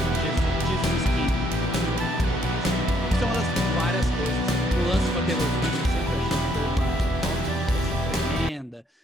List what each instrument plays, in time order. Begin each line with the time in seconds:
Already playing: fingered electric bass E1, overdriven electric guitar E2 B2 E3 B3 E4 G4 B4, distorted electric guitar E2 B2 E3 B3, analog synth pad G4 E5 D6, flute F#5
0.13 distorted electric guitar B2 E3, overdriven electric guitar E4 G4 B4, flute E5, ride
0.17 overdriven electric guitar E2
0.36 fingered electric bass E1, distorted electric guitar E2 B2 E3, overdriven electric guitar E3 B3 E4 G4 B4, kick, ride
0.59 fingered electric bass E1, distorted electric guitar B2 E3, overdriven electric guitar E4 G4 B4, ride
0.63 flute B5
0.82 fingered electric bass E1, distorted electric guitar E2 B2 E3, overdriven electric guitar B3 E4 G4 B4, flute G5, snare, ride, tambourine
1.04 fingered electric bass B1, distorted electric guitar B2 E3, overdriven electric guitar E4 G4 B4, kick, ride
1.28 fingered electric bass B1, distorted electric guitar E2 B2 E3, overdriven electric guitar E3 B3 E4 G4 B4, kick, ride
1.51 fingered electric bass A1, distorted electric guitar B2 E3, overdriven electric guitar E4 G4 B4, ride
1.73 fingered electric bass A#1, distorted electric guitar E2 B2 E3, overdriven electric guitar B3 E4 G4 B4, snare, ride, tambourine
1.97 overdriven electric guitar E2 E4 G4 B4, distorted electric guitar B2 E3, flute A5, ride
2.19 fingered electric bass B1, overdriven electric guitar B2 F#3 B3 D4 F#4 B4, distorted electric guitar B2 F#3, analog synth pad B4 F#5 D6, kick, ride
2.23 distorted electric guitar B3, flute F#5
2.42 fingered electric bass B1, distorted electric guitar B3, overdriven electric guitar B3 D4 F#4 B4, ride
2.46 distorted electric guitar F#3
2.65 fingered electric bass B1, distorted electric guitar B2 F#3, overdriven electric guitar B3 D4 F#4 B4, snare, ride, tambourine
2.70 distorted electric guitar B3, flute E5
2.87 fingered electric bass F#2, overdriven electric guitar B3 D4 F#4 B4, distorted electric guitar B3, kick, ride
2.93 distorted electric guitar F#3
3.10 fingered electric bass F#2, overdriven electric guitar B2 F#3 B3 D4 F#4 B4, distorted electric guitar B2 F#3 B3, flute D5, kick, ride
3.33 fingered electric bass E2, distorted electric guitar B3, overdriven electric guitar B3 D4 F#4 B4, ride
3.38 distorted electric guitar F#3
3.56 fingered electric bass B1, distorted electric guitar B2, overdriven electric guitar B3 D4 F#4 B4, snare, ride, tambourine
3.60 distorted electric guitar F#3 B3
3.79 distorted electric guitar B3, overdriven electric guitar B3 D4 F#4 B4, ride
3.83 overdriven electric guitar B2, distorted electric guitar F#3
4.02 fingered electric bass B1, overdriven electric guitar B2 F#3 B3 D4 F#4 B4, distorted electric guitar B2 F#3 B3, kick, ride
4.25 fingered electric bass B1, distorted electric guitar B3, overdriven electric guitar B3 D4 F#4 B4, ride
4.29 distorted electric guitar F#3
4.47 fingered electric bass B1, distorted electric guitar B2 F#3, overdriven electric guitar B3 D4 F#4 B4, snare, ride, tambourine
4.51 distorted electric guitar B3
4.70 fingered electric bass F#2, distorted electric guitar B3, overdriven electric guitar B3 D4 F#4 B4, kick, ride
4.74 distorted electric guitar F#3
4.93 fingered electric bass F#2, overdriven electric guitar B2 F#3 B3 D4 F#4 B4, distorted electric guitar B2 F#3 B3, kick, snare
5.05 snare
5.15 fingered electric bass E2, distorted electric guitar F#3 B3, overdriven electric guitar B3 D4 F#4 B4
5.28 snare
5.39 fingered electric bass B1, distorted electric guitar B2 F#3 B3, overdriven electric guitar B3 D4 F#4 B4, snare, tambourine
5.62 overdriven electric guitar B2 B3 D4 F#4 B4, distorted electric guitar F#3 B3, flute F#5, snare
5.74 snare
5.83 fingered electric bass E1, distorted electric guitar E2 B2, overdriven electric guitar E3 B3 E4 G4, analog synth pad G4 E5 D6, flute G5, kick, open hi-hat, tambourine
5.88 distorted electric guitar E3
6.07 fingered electric bass E1, distorted electric guitar E3, overdriven electric guitar B3 E4 G4, flute B5, tambourine
6.13 distorted electric guitar B2
6.30 fingered electric bass E1, distorted electric guitar E2, overdriven electric guitar E3 B3 E4 G4, flute B5, snare, open hi-hat, tambourine
6.34 distorted electric guitar B2 E3
6.54 fingered electric bass E1, distorted electric guitar B2 E3, overdriven electric guitar B3 E4 G4, tambourine
6.77 fingered electric bass E1, flute E5, kick, open hi-hat
7.00 fingered electric bass E1, distorted electric guitar B2 E3, kick, tambourine
7.22 fingered electric bass E1, distorted electric guitar E2 B2 E3, overdriven electric guitar E3 B3 E4 G4, snare, open hi-hat, tambourine
7.44 fingered electric bass E2, overdriven electric guitar B3 E4 G4, flute D5, tambourine
7.67 fingered electric bass E1, distorted electric guitar E2 B2 E3, overdriven electric guitar E3 B3 E4 G4, kick, open hi-hat, tambourine
7.73 flute E5
7.91 fingered electric bass E1, distorted electric guitar B2 E3, overdriven electric guitar B3 E4 G4, tambourine
8.14 fingered electric bass E1, distorted electric guitar E2 B2 E3, overdriven electric guitar E3 B3 E4 G4, snare, open hi-hat, tambourine
8.36 fingered electric bass E1, distorted electric guitar B2 E3, overdriven electric guitar B3 E4 G4, tambourine